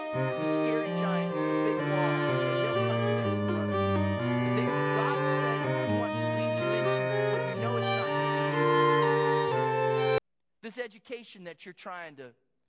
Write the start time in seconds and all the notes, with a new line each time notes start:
Already playing: D#4 D#5
0.13 C3
0.37 D#3 G4
0.85 F3 D5
1.32 D#3 C5
1.80 D3 F4 D5
2.28 C3
2.76 A#2 G4
3.00 G#4
3.23 G#2 G4
3.48 F4
3.71 G2 G4 D5
3.95 D#4
4.19 B2 F4
4.43 G4
4.67 D3 B4
5.15 D3 C5
5.39 D5
5.64 C3 D#4 D#5
5.88 G#2
6.12 A#2
6.61 C3 F4
6.85 G4
7.09 G#4
7.34 A#4
7.58 A#2 G4 D5
7.82 G5
8.06 D3 A#5
8.54 F4 A#4 C6
9.03 G4 A#5
9.51 C3 A4 C5 A5
10.00 G5